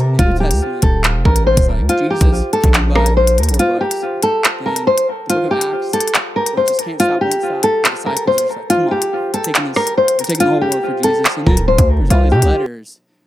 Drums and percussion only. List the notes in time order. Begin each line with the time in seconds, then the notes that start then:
0.19 kick, closed hi-hat
0.51 closed hi-hat
0.82 kick, closed hi-hat
1.04 clap, closed hi-hat
1.25 kick
1.36 closed hi-hat
1.57 kick, closed hi-hat
1.89 closed hi-hat
2.21 kick, closed hi-hat
2.53 closed hi-hat
2.64 kick, closed hi-hat
2.74 clap, closed hi-hat
2.95 cross-stick
3.06 closed hi-hat
3.27 closed hi-hat
3.38 closed hi-hat
3.43 closed hi-hat
3.49 closed hi-hat
3.54 closed hi-hat
3.59 closed hi-hat
3.91 closed hi-hat
4.22 closed hi-hat
4.44 clap, closed hi-hat
4.76 closed hi-hat
4.98 closed hi-hat
5.30 closed hi-hat
5.61 closed hi-hat
5.93 closed hi-hat
6.00 closed hi-hat
6.08 closed hi-hat
6.15 clap, closed hi-hat
6.46 closed hi-hat
6.68 closed hi-hat
6.79 closed hi-hat
7.00 closed hi-hat
7.31 closed hi-hat
7.63 closed hi-hat
7.85 clap, closed hi-hat
8.17 closed hi-hat
8.38 closed hi-hat
8.70 closed hi-hat
9.02 closed hi-hat
9.34 closed hi-hat
9.44 closed hi-hat
9.55 clap, closed hi-hat
9.76 cross-stick
9.87 closed hi-hat
10.08 closed hi-hat
10.19 closed hi-hat
10.24 closed hi-hat
10.29 closed hi-hat
10.35 closed hi-hat
10.40 closed hi-hat
10.72 closed hi-hat
11.03 closed hi-hat
11.25 clap, closed hi-hat
11.47 kick
11.57 closed hi-hat
11.78 kick, closed hi-hat
12.10 closed hi-hat
12.42 closed hi-hat